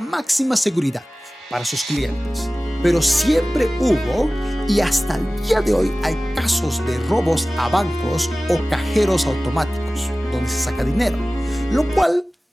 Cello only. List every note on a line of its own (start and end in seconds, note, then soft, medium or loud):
1.98 2.54 A#3 medium
2.53 3.09 C#4 medium
3.08 3.36 D#4 loud
3.35 3.91 F4 loud
3.90 4.19 D#4 medium
4.18 5.27 C#4 loud
5.28 5.85 G#3 loud
5.83 6.39 C4 loud
6.38 6.87 A#3 medium
6.86 6.95 D#4 medium
6.93 7.47 C#4 loud
7.48 7.77 D#4 loud
7.76 8.33 F4 loud
8.31 8.60 D#4 loud
8.59 9.69 C#4 loud
9.69 10.25 G#3 medium
10.24 10.80 C4 loud
10.79 11.35 A#3 loud
11.34 11.90 C#4 loud
11.89 12.03 D#4 loud